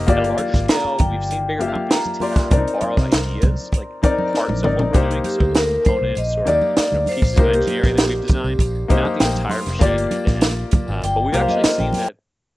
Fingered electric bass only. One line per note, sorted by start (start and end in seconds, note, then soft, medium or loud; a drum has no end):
0.08 0.32 G1 loud
0.54 0.66 G#1 medium
0.85 muted fingered electric bass stroke soft
1.00 1.72 G1 medium
2.52 2.64 C2 loud
2.82 muted fingered electric bass stroke soft
2.97 3.09 C3 medium
3.13 3.37 C2 medium
3.43 3.55 C2 medium
4.50 4.62 A#1 medium
4.65 4.77 G#1 medium
4.81 4.92 A#1 medium
4.95 5.19 C2 loud
5.41 5.77 D2 medium
5.87 muted fingered electric bass stroke soft
6.01 6.13 C2 medium
6.17 6.41 A#1 medium
6.47 6.59 D#2 medium
6.78 muted fingered electric bass stroke soft
6.92 7.04 D2 medium
7.23 7.35 A#1 medium
7.38 7.62 C2 loud
7.84 8.20 A#1 medium
8.30 muted fingered electric bass stroke soft
8.44 8.56 C2 medium
8.59 8.83 A#1 loud
8.90 9.02 C2 medium
9.21 9.45 A#1 medium
9.67 9.78 F1 medium
9.82 10.05 G1 medium
10.28 10.63 A#1 medium
10.73 muted fingered electric bass stroke soft
10.88 11.00 G#1 medium
11.04 11.27 G1 medium
11.34 11.46 C2 medium
11.65 muted fingered electric bass stroke soft
11.80 11.91 A#1 medium